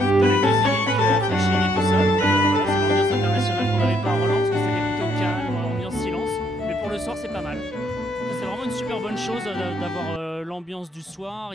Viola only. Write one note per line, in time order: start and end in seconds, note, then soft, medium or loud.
0.00 0.23 G4 loud
0.22 0.42 B4 loud
0.43 0.51 A4 loud
0.64 0.72 C#5 loud
0.88 1.00 B4 loud
0.98 1.22 A4 loud
1.20 1.31 G4 medium
1.32 1.78 F#4 loud
1.76 2.22 A4 loud
2.21 2.54 B4 loud
2.54 2.64 A4 medium
2.65 3.09 G4 medium
3.10 3.80 F4 loud
3.78 4.05 E4 medium
4.03 4.52 G4 medium
4.51 5.70 F#4 medium
5.93 6.01 A3 soft
6.17 6.25 A3 soft
6.39 6.47 A3 soft
6.63 6.71 A3 soft
6.84 6.92 A3 soft
7.06 7.14 A3 soft
7.29 7.37 A3 soft
7.52 7.60 A3 soft
7.74 7.82 A3 soft
7.98 8.06 A3 soft
8.21 8.29 A3 soft
8.43 8.51 A3 soft
8.65 8.73 A3 soft
8.87 8.95 A3 soft
9.10 9.18 A3 medium
9.32 9.40 A3 soft
9.55 9.63 B3 medium
9.77 9.85 B3 soft
10.00 10.08 B3 soft